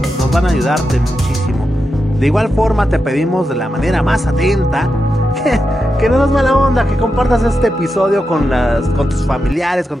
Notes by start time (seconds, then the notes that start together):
Already playing: C#2 D#3 A3 B3 C#4 F#4 B4 A5 C#6 D#6
0.04 cross-stick, open hi-hat, low bongo, shaker
0.19 C#2, mid tom, shaker
0.32 kick, high tom, low conga, shaker
0.48 B1, high tom, shaker
0.61 mid tom, shaker
0.77 B1, mid tom, low bongo, shaker
0.90 B2, kick, mid tom, high bongo, shaker
1.06 mid tom, shaker
1.19 B1, floor tom, open hi-hat, low conga, shaker
1.34 floor tom, high bongo, shaker
1.45 A1 D#3 B3 C#4 B4 G#5 C#6 D#6
1.50 G4
1.57 G#4
1.93 G#1
2.50 G#1
2.63 A1
3.76 A1 D#3 B3 C#4
3.81 B4
4.23 B1
4.81 B1
4.94 A1
5.23 F#5
5.39 D#5 G#5
5.52 G#1 C#5 E5 F#5
5.67 B4 D#5 E5
5.80 A1 A4 C#5 D#5
5.96 G#4 C#5
6.07 E1 E3 B3 D#4 E6
6.12 G#4
6.54 F#1
7.12 F#1
7.25 E1
8.38 E1 E3 B3 D#4 F#6
8.43 G#4
8.85 F#1
9.43 F#1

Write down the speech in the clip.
Nos van a ayudar de muchísimo. De igual forma te pedimos de la manera más atenta que, que no nos mala onda, que compartas este episodio con, las, con tus familiares, con